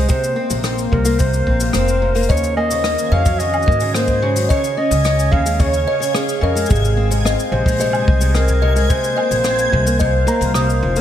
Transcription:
Already playing: G#4 C5 D#5
0.09 C3 A#3 C5, kick, open hi-hat, cabasa
0.24 cabasa
0.36 C4
0.45 A#4 F5
0.50 A#1 C3, open hi-hat, cabasa
0.64 C4, cross-stick, open hi-hat, cabasa
0.78 cabasa
0.92 C2 C3 A#4, kick
1.05 A#3, open hi-hat, cabasa
1.19 C3 C5, kick, open hi-hat, cabasa
1.34 cabasa
1.47 A#1 C4, kick
1.60 C3, open hi-hat, cabasa
1.73 F1 C4 C5, cross-stick, open hi-hat, cabasa
1.88 cabasa
2.02 C3
2.15 A#3, open hi-hat, cabasa
2.23 cabasa
2.28 D#2 C#3 D#3 C#5 D#5 G#5 G#6, kick, open hi-hat, cabasa
2.37 C#4, cabasa
2.44 cabasa
2.57 A#3 D#5, low woodblock
2.71 C#3, open hi-hat, cabasa
2.84 A#3, cross-stick, open hi-hat, cabasa
2.94 F#4
2.99 cabasa
3.12 F2 C#3 D#5 F5
3.26 F#3 D#5, kick, open hi-hat, cabasa
3.39 C#3 D#5, open hi-hat, cabasa
3.54 cabasa, low woodblock
3.62 D#5, cabasa
3.67 G#2 A#3, kick
3.72 cabasa
3.80 C#3, open hi-hat, cabasa
3.94 A#3 C5, cross-stick, open hi-hat, cabasa
4.08 kick, cabasa
4.22 C#3
4.36 F#3, open hi-hat, cabasa
4.49 C#3 C#5 D#5, kick, open hi-hat, cabasa
4.64 cabasa
4.77 C#4 D#5
4.91 C#2 C#3 G#4, open hi-hat, cabasa
5.04 C#4 D#5, cross-stick, open hi-hat, cabasa
5.19 cabasa
5.32 D#2 C#3 F5, kick
5.46 G#3, open hi-hat, cabasa
5.59 C#3 C#5, kick, open hi-hat, cabasa
5.74 cabasa
5.87 C#4 D#5
6.00 C#3, open hi-hat, cabasa
6.14 C#4 G#4, cross-stick, open hi-hat, cabasa
6.29 cabasa
6.41 F2 C#3 A#4 D#5
6.55 G#3, open hi-hat, cabasa
6.66 C3 G#3, cabasa
6.70 G#1 G#4, kick, open hi-hat, cabasa
6.75 cabasa
6.85 cabasa
6.97 C4
7.11 C3 C5, open hi-hat, cabasa
7.25 C4 D#5, cross-stick, open hi-hat, cabasa
7.40 cabasa
7.52 A#1 C3 C5
7.66 G#3 D#5, kick, open hi-hat, cabasa
7.70 open hi-hat
7.72 open hi-hat
7.74 open hi-hat
7.76 open hi-hat
7.78 C3, open hi-hat
7.80 D#5, open hi-hat, cabasa
7.93 cabasa, low woodblock
8.07 C2 C4, kick
8.21 C3, open hi-hat, cabasa
8.35 C4 A#4, cross-stick, open hi-hat, cabasa
8.48 kick, cabasa
8.62 C3 D#5
8.76 G#3, open hi-hat, cabasa
8.90 C3 A#3 C5, kick, open hi-hat, cabasa
9.04 A#4, cabasa
9.16 C4 D#5, low woodblock
9.21 F5
9.31 A#1 C3, open hi-hat, cabasa
9.44 C4, cross-stick, open hi-hat, cabasa
9.59 cabasa
9.72 C2 C3, kick
9.86 A#3, open hi-hat, cabasa
9.99 C3 C5 D#5, kick, open hi-hat, cabasa
10.27 A#3 A#5, cabasa
10.41 C2 C3, open hi-hat, cabasa
10.54 C3 C5 D#6, cross-stick, open hi-hat, cabasa
10.70 cabasa
10.83 F1 F3
10.96 A#3, open hi-hat, cabasa

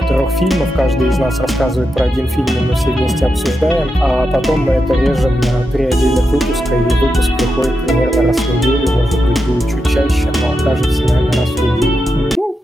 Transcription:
Already playing: E3
0.01 A1 A2 C#3 C#4 E4, kick
0.26 A1
0.51 A1 C#4, snare
0.63 mid tom
0.75 A1, kick
1.00 A1 C#4, kick
1.12 mid tom
1.24 A1
1.49 A1, snare
1.73 C#2
1.98 D2 D3 F#3 D4 F#4 G#4, kick
2.23 D2
2.47 D2 F#4, snare
2.60 mid tom
2.72 D2 E4, kick
2.97 D2 G#4
3.09 mid tom
3.21 D2, kick
3.46 D2, snare
3.70 E1 F#4
3.88 G#4
3.95 F#1 A2 C#3 C#4 F#4, kick
4.19 F#1
4.44 F#1 E4, snare
4.56 mid tom
4.69 F#1, kick
4.93 F#1 F#4, kick
5.06 mid tom
5.18 F#1, kick, mid tom
5.42 F#1, snare
5.67 F#1
5.91 E1 G#2 B2 E3 B3 E4 G#4, kick, closed hi-hat, crash
6.04 G#4
6.16 E1 E4, kick, closed hi-hat
6.28 E4
6.41 E1 E4, snare, closed hi-hat
6.53 F#4
6.65 E1 G#4, closed hi-hat
6.90 E1 E4 F#4, kick, closed hi-hat
7.14 E1 F#4 G#4, kick, closed hi-hat
7.27 F#4
7.39 E1 B3 E4 G#4, snare, closed hi-hat
7.64 E1 E4, closed hi-hat
7.76 F#4
7.88 A1 A2 C#3 E3 C#4 E4 A4, closed hi-hat
8.01 G#4
8.13 A1 E4, closed hi-hat
8.25 E4
8.37 A1 E4 G#4, snare, closed hi-hat
8.50 F#4
8.62 A1 G#4 A4, closed hi-hat
8.87 A1 F#4, kick, closed hi-hat
9.11 A1 C#4 E4 G#4 A4, kick, closed hi-hat
9.24 F#4
9.36 A1 G#4, snare, closed hi-hat
9.60 A1 E4, closed hi-hat
9.73 F#4
9.85 D2 D3 F#3 D4 F#4 A4, kick, closed hi-hat
9.97 F#4
10.09 D2 E4, kick, closed hi-hat
10.22 E4
10.34 D2 E4 F#4, snare, closed hi-hat
10.47 F#4
10.59 D2 G#4, closed hi-hat
10.83 D2 F#4 A4, kick, closed hi-hat
11.08 D2 G#4, kick, closed hi-hat
11.20 F#4
11.32 D2 D4 F#4 G#4 A4 C#5, snare, closed hi-hat
11.57 D2 E4 B4, closed hi-hat
11.70 F#4
11.82 F#1 C#3 C#4 F#4 A4, closed hi-hat
11.94 F#4
12.06 F#1 E4, closed hi-hat
12.19 E4
12.31 F#1 E4 A4, snare, closed hi-hat

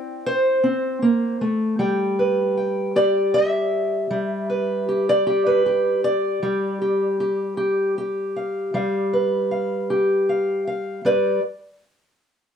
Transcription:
Already playing: C4 E4 D5 G5
0.26 C5
0.64 C4
1.02 A#3
1.41 A3
1.79 G3 G5
2.19 B4
2.57 G5
2.96 G4 D5
3.34 E5
4.11 G3
4.50 B4
4.89 G4
5.09 D5
5.27 G4
5.46 B4
5.66 G4
6.04 D5
6.43 G3 G4
6.82 G4
7.20 G4
7.57 G4
7.98 G4
8.36 F5
8.74 G3 F5
9.13 B4
9.51 F5
9.90 G4
10.29 F5
10.67 F5
11.05 G3 B4 D5

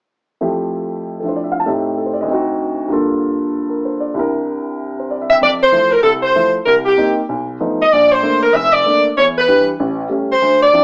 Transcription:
0.41 F2 F3 A3 E4 G4
1.20 F3 D4 A4
1.25 E4 C5
1.36 D5
1.44 E5
1.52 F5
1.60 A5
1.66 A2 A3 C4 D#4 G4
1.98 A4
2.06 C5
2.14 D5
2.21 D2 D#5
2.25 D3 C4
2.30 D#4 F#4
2.88 G2 D3 A#3 F4
2.93 A4
3.70 A#4
3.85 C5
4.00 D5
4.14 C2 C3 D4 E4
4.19 A#4
5.00 C5
5.11 D5
5.21 E5
5.30 E5 G5
5.41 F2 D5
5.62 C5
5.72 F3 A3 E4
5.92 A#4
6.03 C2 A4
6.23 C5
6.35 F3 A3 E4
6.66 C2 A#4
6.86 G4
6.97 A#3 C4 D#4
7.29 B1
7.60 F3 A3 B3 D#4
7.82 D#5
7.92 A#1 D5
8.12 C5
8.23 A3 A#3 D4
8.43 A#4
8.54 F1 E5
8.74 D5
8.86 A3 A#3 D4
9.17 E2 C#5
9.38 B4
9.48 E3 G3 D4
9.80 A1
10.09 G3 A3 C#4
10.32 C5
10.42 D2
10.63 D5
10.73 F3 C4 D4 E4

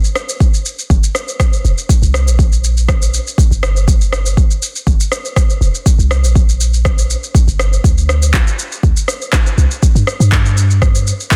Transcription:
0.04 shaker
0.15 cross-stick, shaker
0.29 shaker
0.40 kick, shaker
0.54 shaker
0.66 shaker
0.79 shaker
0.90 G1, kick, shaker
1.04 shaker
1.15 cross-stick, shaker
1.28 shaker
1.40 kick, cross-stick, shaker
1.53 shaker
1.65 F1, shaker
1.78 shaker
1.89 kick, shaker
2.02 C2, shaker
2.14 cross-stick, shaker
2.27 A#1, shaker
2.39 kick, shaker
2.52 shaker
2.64 shaker
2.77 shaker
2.88 kick, cross-stick, shaker
3.02 shaker
3.14 shaker
3.27 shaker
3.38 kick, shaker
3.51 G1, shaker
3.63 cross-stick, shaker
3.76 shaker
3.88 kick, shaker
4.01 shaker
4.13 cross-stick, shaker
4.26 shaker
4.37 kick, shaker
4.51 shaker
4.62 shaker
4.76 shaker
4.87 G1, kick, shaker
5.00 shaker
5.12 cross-stick, shaker
5.25 shaker
5.36 kick, cross-stick, shaker
5.50 shaker
5.61 F1, shaker
5.75 shaker
5.86 kick, shaker
5.99 C2, shaker
6.11 cross-stick, shaker
6.24 A#1, shaker
6.35 kick, shaker
6.49 shaker
6.61 shaker
6.74 shaker
6.85 kick, cross-stick, shaker
6.98 shaker
7.10 shaker
7.23 shaker
7.35 kick, shaker
7.48 G1, shaker
7.59 cross-stick, shaker
7.73 shaker
7.84 D2, kick, shaker
7.98 shaker
8.09 cross-stick, shaker
8.23 shaker
8.34 kick, clap, shaker
8.47 shaker
8.59 shaker
8.72 shaker
8.83 D2, kick, shaker
8.97 shaker
9.08 cross-stick, shaker
9.22 shaker
9.33 kick, cross-stick, clap, shaker
9.46 shaker
9.58 C2, shaker
9.71 shaker
9.83 kick, shaker
9.95 G2, shaker
10.07 cross-stick, shaker
10.20 G2, shaker
10.32 kick, clap, shaker
10.46 shaker
10.57 shaker
10.71 shaker
10.82 kick, cross-stick, shaker
10.95 shaker
11.07 shaker
11.20 shaker
11.31 kick, clap, shaker

